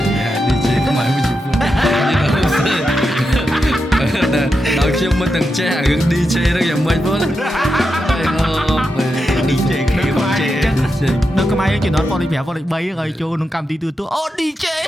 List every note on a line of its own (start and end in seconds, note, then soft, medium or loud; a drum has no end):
0.00 0.18 G1 loud
0.00 2.39 F3 medium
0.00 1.79 C4 medium
0.00 1.82 C4 medium
0.00 1.80 D4 medium
0.00 1.82 D4 medium
0.00 1.80 F4 medium
0.00 1.80 G4 medium
0.00 1.83 D5 medium
0.00 0.36 F5 loud
0.00 2.39 G5 medium
0.05 0.17 G3 medium
0.05 closed hi-hat medium
0.35 2.11 G5 medium
0.35 muted clean electric guitar stroke soft
0.35 closed hi-hat medium
0.50 0.61 G1 loud
0.50 0.62 D4 medium
0.50 kick loud
0.64 0.86 G1 medium
0.64 snare loud
0.64 closed hi-hat loud
0.95 1.06 C4 medium
0.95 open hi-hat medium
1.24 1.35 A#1 loud
1.24 closed hi-hat loud
1.53 1.65 G#1 medium
1.53 1.66 A#3 medium
1.53 kick loud
1.53 closed hi-hat medium
1.69 1.80 G#1 loud
1.83 1.94 G1 loud
1.83 2.43 G#3 medium
1.83 2.43 B3 medium
1.83 2.43 F4 medium
1.83 2.43 G4 medium
1.83 2.44 G#4 medium
1.83 2.43 D5 medium
1.83 snare medium
1.99 2.10 B3 medium
1.99 high tom medium
2.13 2.24 D2 medium
2.13 muted clean electric guitar stroke soft
2.13 mid tom medium
2.28 2.39 C#2 medium
2.28 2.40 D4 medium
2.28 floor tom medium
2.42 2.65 C2 loud
2.42 4.20 C3 medium
2.42 4.20 A#3 medium
2.42 4.18 C4 medium
2.42 4.20 C4 medium
2.42 2.55 C4 medium
2.42 4.18 D#4 medium
2.42 4.79 D#4 medium
2.42 4.19 A#4 medium
2.42 4.19 D5 medium
2.42 kick loud
2.42 crash loud
2.58 closed hi-hat soft
2.73 muted clean electric guitar stroke soft
2.73 closed hi-hat medium
2.87 2.98 C2 medium
2.87 3.00 D#4 medium
2.87 closed hi-hat soft
3.02 3.24 C3 medium
3.02 snare loud
3.18 closed hi-hat soft
3.33 3.44 C4 medium
3.33 kick medium
3.33 closed hi-hat medium
3.47 3.58 D#2 medium
3.47 closed hi-hat medium
3.62 3.84 D#2 medium
3.62 kick medium
3.62 closed hi-hat medium
3.78 closed hi-hat medium
3.92 4.14 D2 medium
3.92 4.04 A#3 medium
3.92 kick medium
3.92 closed hi-hat medium
4.07 snare soft
4.07 closed hi-hat soft
4.21 4.43 B1 loud
4.21 4.81 C#3 medium
4.21 4.81 A3 medium
4.21 4.81 B3 medium
4.21 4.81 D#4 medium
4.21 4.82 A4 medium
4.21 4.82 C#5 medium
4.21 snare loud
4.37 4.48 B3 medium
4.37 snare soft
4.37 closed hi-hat soft
4.52 4.81 B1 medium
4.52 muted clean electric guitar stroke soft
4.52 kick medium
4.52 closed hi-hat medium
4.67 4.78 D#4 medium
4.67 closed hi-hat soft
4.80 5.03 A#1 loud
4.80 6.88 C3 medium
4.80 9.25 G#3 medium
4.80 6.85 A#3 medium
4.80 6.88 A#3 medium
4.80 4.93 A#3 medium
4.80 6.86 D4 medium
4.80 6.88 D4 medium
4.80 6.86 G#4 medium
4.80 6.87 C5 medium
4.80 kick loud
4.80 closed hi-hat medium
4.96 closed hi-hat soft
5.11 muted clean electric guitar stroke soft
5.11 kick loud
5.11 closed hi-hat medium
5.26 5.37 A#1 medium
5.26 5.38 D4 medium
5.26 closed hi-hat soft
5.41 5.62 A#2 loud
5.41 snare loud
5.56 closed hi-hat medium
5.71 5.82 C4 medium
5.71 closed hi-hat medium
5.85 5.97 D2 medium
5.85 kick medium
5.85 closed hi-hat soft
6.00 6.30 D2 medium
6.00 closed hi-hat medium
6.16 closed hi-hat medium
6.30 6.52 C2 medium
6.30 6.42 A#3 medium
6.30 closed hi-hat medium
6.45 kick medium
6.45 snare soft
6.45 closed hi-hat soft
6.61 snare loud
6.75 6.87 C4 medium
6.75 snare soft
6.75 closed hi-hat soft
6.89 7.33 F1 loud
6.89 11.94 F3 medium
6.89 9.24 G#3 medium
6.89 9.27 D#4 medium
6.89 9.24 F4 medium
6.89 9.25 G4 medium
6.89 11.94 G4 medium
6.89 9.25 D#5 medium
6.89 muted clean electric guitar stroke soft
6.89 kick loud
6.89 closed hi-hat medium
7.05 7.17 D#4 medium
7.05 snare soft
7.05 closed hi-hat soft
7.20 7.31 F4 medium
7.20 closed hi-hat medium
7.35 closed hi-hat soft
7.50 muted clean electric guitar stroke soft
7.50 closed hi-hat medium
7.64 7.75 F1 medium
7.64 7.76 D#4 medium
7.64 closed hi-hat soft
7.79 8.01 F2 loud
7.79 snare loud
7.94 closed hi-hat soft
8.09 8.21 C4 medium
8.09 kick medium
8.09 closed hi-hat medium
8.23 8.35 D#2 medium
8.23 closed hi-hat medium
8.39 8.61 G#1 medium
8.39 kick medium
8.39 closed hi-hat medium
8.54 closed hi-hat medium
8.68 8.90 G#1 medium
8.68 8.81 A#3 medium
8.68 kick medium
8.68 closed hi-hat medium
8.84 closed hi-hat soft
8.99 snare loud
9.14 9.25 C4 medium
9.14 snare soft
9.14 closed hi-hat soft
9.28 9.72 G1 medium
9.28 11.33 C4 medium
9.28 11.36 C4 medium
9.28 11.36 D4 medium
9.28 11.33 F4 medium
9.28 11.34 G4 medium
9.28 11.34 D5 medium
9.28 muted clean electric guitar stroke soft
9.28 kick loud
9.28 closed hi-hat medium
9.43 9.55 D4 medium
9.43 closed hi-hat soft
9.58 9.70 G3 medium
9.58 closed hi-hat loud
9.73 closed hi-hat soft
9.88 muted clean electric guitar stroke soft
9.88 kick medium
9.88 closed hi-hat medium
10.02 10.14 G1 loud
10.02 10.15 D4 medium
10.02 closed hi-hat soft
10.18 10.40 G2 medium
10.18 snare loud
10.32 closed hi-hat medium
10.48 10.60 C4 medium
10.48 closed hi-hat medium
10.62 10.74 D2 loud
10.62 kick medium
10.62 closed hi-hat medium
10.77 11.00 G1 medium
10.77 closed hi-hat medium
10.92 closed hi-hat medium
11.07 11.29 G1 medium
11.07 11.20 A#3 medium
11.07 closed hi-hat medium
11.22 kick medium
11.22 closed hi-hat soft
11.37 11.59 G1 loud
11.37 11.97 G#3 medium
11.37 11.97 B3 medium
11.37 11.97 F4 medium
11.37 11.98 G4 medium
11.37 11.98 B4 medium
11.37 snare medium
11.52 11.64 B3 medium
11.52 high tom medium
11.67 11.89 C#2 medium
11.67 muted clean electric guitar stroke soft
11.67 mid tom medium
11.82 11.94 D4 medium
11.82 floor tom medium
11.97 12.25 C2 medium
11.97 12.25 D#3 medium
11.97 12.25 C4 medium
11.97 12.25 D#4 medium
11.97 12.15 D#4 medium
11.97 12.25 A#4 medium
11.97 12.25 D5 medium
11.97 kick loud
11.97 crash medium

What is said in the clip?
គេហៅ DJ ខ្មែរមួយជីវិត you know what I'm saying ដល់ ដល់ខ្ញុំមិនទាំងចេះអារឿង DJ ហ្នឹងយ៉ាងម៉េចបង ឡើយអូបែរ DJ គេនៅខ្មែរយើងចឹង DJ នៅខ្មែរយើងជំនាន់ប៉ុលី5ប៉ុលី3ហ្នឹងឲ្យចូលក្នុងកម្មវិធីទូទៅអូ DJ